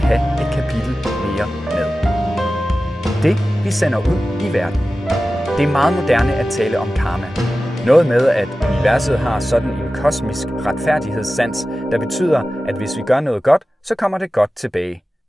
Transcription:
<<
  \new Staff \with { instrumentName = "Grand piano" } { \time 12/8 \key c \minor \tempo 4. = 53 <ees bes d' f''>8 ees''4 c''4 <d'' ees''>8 <g aes ees' f''>8 c''4 r4. | <f b d'>4. <d'' e'' f''>8 <g' b'>8 <d' g'>8 g'2 r4 | <ees' bes' d''>1. | }
  \new Staff \with { instrumentName = "Tonewheel organ" } { \time 12/8 \key c \minor <ees bes g' c''>2. <e fis' des''>8 <aes ees' f' c''>2~ <aes ees' f' c''>8 | <g d' f' b'>1. | <g c' ees' bes'>1. | }
  \new Staff \with { instrumentName = "Upright bass" } { \clef bass \time 12/8 \key c \minor c,4. ees,4. f,4. aes,4. | g,4. f,4. g,4. b,4. | c,1. | }
  \new DrumStaff \with { instrumentName = "Drums" } \drummode { \time 12/8 <bd cymr>8 cymr8 cymr8 <cymr sn>8 cymr8 cymr8 <bd cymr>8 cymr8 <bd cymr>8 <cymr sn>8 cymr8 cymr8 | <bd cymr>8 cymr8 <bd cymr>8 <cymr sn>8 cymr8 cymr8 <bd cymr>8 cymr8 <bd cymr>8 <cymr sn>8 cymr8 cymr8 | <cymc bd tomfh>4. r4. r4. r4. | }
>>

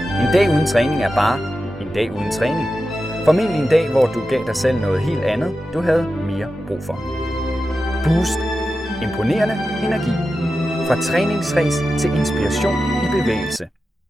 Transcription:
<<
  \new Staff \with { instrumentName = "Violin section" } { \time 6/8 \key c \major \tempo 4. = 54 g'''4 g'''8 f'''8 r4 | a''4 e'''8 f'''8 e'''8 c'''8 | b''4. r4. | c'''4 g'''8 a'''4 g'''8 |
g'''4 f'''8 e'''4. | d'''4 a'''8 b'''4 a'''8 | }
  \new Staff \with { instrumentName = "Violin section" } { \time 6/8 \key c \major g''4 g''8 f''8 r4 | a'4 e''8 f''8 e''8 c''8 | b'4. r4. | c''4 g''8 a''4 g''8 |
g''4 f''8 e''4. | d''4 a''8 b''4 a''8 | }
  \new Staff \with { instrumentName = "Viola section" } { \time 6/8 \key c \major <d' f'>16 <b g'>16 <d' f'>16 <b g'>16 <d' f'>16 <b g'>16 <d' f'>16 <b g'>16 <d' f'>16 <b g'>16 <d' f'>16 <b g'>16 | <a e'>16 <c' a'>16 <a e'>16 <c' a'>16 <a e'>16 <c' a'>16 <a e'>16 <c' a'>16 <a e'>16 <c' a'>16 <a e'>16 <c' a'>16 | <b g'>16 <d' b'>16 <b g'>16 <d' b'>16 <b g'>16 <d' b'>16 e'8 d'8 b8 | <e' g'>2. |
<b f'>4. <c' g'>4. | <d' f'>2. | }
  \new Staff \with { instrumentName = "Cello section" } { \clef bass \time 6/8 \key c \major g,4. g,4. | a,4. a,4. | g,4. g,4. | c4 g8 a4 g8 |
g4 f8 e4. | d4 a8 b4 a8 | }
  \new Staff \with { instrumentName = "Double bass section" } { \clef bass \time 6/8 \key c \major g,,4. g,,4. | a,,4. a,,4. | g,,4. g,,4. | c,2. |
d,4. e,4. | d,2. | }
>>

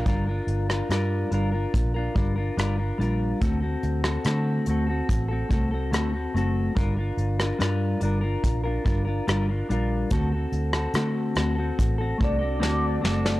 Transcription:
<<
  \new Staff \with { instrumentName = "Soft synth lead" } { \time 4/4 \key g \minor \tempo 4 = 72 r1 | r1 | r1 | r2 r8 d''4. | }
  \new Staff \with { instrumentName = "Clean electric guitar" } { \time 4/4 \key g \minor <g d' f' bes'>16 <d' f' bes'>8 <d' f' bes'>16 <g d' f' bes'>8 <g d' f' bes'>16 <d' f' bes'>8 <d' f' bes'>16 <g d' f' bes'>16 <d' f' bes'>16 <g d' f' bes'>16 <d' f' bes'>16 <g d' f' bes'>8 | <d a c' fis' a'>16 <c' fis' a'>8 <c' fis' a'>16 <d a c' fis' a'>8 <a c' fis' a'>16 <c' fis' a'>8 <c' fis' a'>16 <a c' fis' a'>16 <c' fis' a'>16 <d a c' fis' a'>16 <c' fis' a'>16 <a c' fis' a'>8 | <g d' f' bes'>16 <d' f' bes'>8 <d' f' bes'>16 <g d' f' bes'>8 <g d' f' bes'>16 <d' f' bes'>8 <d' f' bes'>16 <g d' f' bes'>16 <d' f' bes'>16 <g d' f' bes'>16 <d' f' bes'>16 <g d' f' bes'>8 | <d a c' fis' a'>16 <c' fis' a'>8 <c' fis' a'>16 <d a c' fis' a'>8 <a c' fis' a'>16 <c' fis' a'>8 <c' fis' a'>16 <a c' fis' a'>16 <c' fis' a'>16 <d a c' fis' a'>8 <a c' fis' a'>8 | }
  \new Staff \with { instrumentName = "Fingered electric bass" } { \clef bass \time 4/4 \key g \minor g,,8 g,,8 g,8 g,,8 bes,,8 g,,8 g,,8 bes,,8 | d,8 d,8 d8 d,8 a,,8 c,8 d,8 fis,,8 | g,,8 g,,8 g,8 g,,8 bes,,8 g,,8 g,,8 bes,,8 | d,8 d,8 d8 d,8 a,,8 c,8 d,8 fis,,8 | }
  \new DrumStaff \with { instrumentName = "Drums" } \drummode { \time 4/4 <hh bd>8 hh16 ss16 <hh ss>8 hh8 <hh bd>8 <hh bd>8 <hh ss>8 hh8 | <hh bd>8 hh16 ss16 <hh ss>8 hh8 <hh bd>8 <hh bd>8 <hh ss>8 hh8 | <hh bd>8 hh16 ss16 <hh ss>8 hh8 <hh bd>8 <hh bd>8 <hh ss>8 hh8 | <hh bd>8 hh16 ss16 <hh ss>8 <hh ss>8 <hh bd>8 <hh bd>8 sn8 sn16 sn16 | }
>>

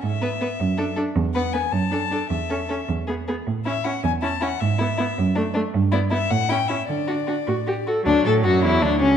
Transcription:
<<
  \new Staff \with { instrumentName = "Violin" } { \time 6/8 \key a \major \tempo 4. = 105 e''2~ e''8 r8 | r8 fis''8 gis''8 a''4. | e''4. r4. | r8 e''8 fis''8 gis''8 a''8 fis''8 |
e''2~ e''8 r8 | \key d \major r8 d''8 e''8 fis''8 g''8 e''8 | d''2~ d''8 r8 | d'8 a'8 fis'8 e'8 d'8 cis'8 | }
  \new Staff \with { instrumentName = "Violin" } { \time 6/8 \key a \major r8 b'8 b'8 r8 a'8 a'8 | r8 b'8 b'8 r8 a'8 a'8 | r8 a'8 a'8 r8 gis'8 gis'8 | r8 e'8 e'8 r8 e'8 e'8 |
r8 e'8 e'8 r8 d'8 d'8 | \key d \major r8 e'8 e'8 r8 e'8 e'8 | r8 fis'8 fis'8 r8 fis'8 fis'8 | d'8 a'8 fis'8 e'8 d'8 cis'8 | }
  \new Staff \with { instrumentName = "Viola" } { \time 6/8 \key a \major r8 b8 b8 r8 d'8 d'8 | r8 b8 b8 r8 d'8 d'8 | r8 cis'8 cis'8 r8 b8 b8 | r8 cis'8 cis'8 r8 cis'8 cis'8 |
r8 b8 b8 r8 a8 a8 | \key d \major r8 b8 b8 r8 cis'8 cis'8 | r8 d'8 d'8 fis'8 g'8 a'8 | fis2. | }
  \new Staff \with { instrumentName = "Cello" } { \clef bass \time 6/8 \key a \major gis,4. fis,4. | e,4. fis,4. | e,4. e,4. | a,4. e,4. |
gis,4. fis,4. | \key d \major g,4. a,4. | d4. a,4. | d,8 a,8 fis,8 e,8 d,8 cis,8 | }
>>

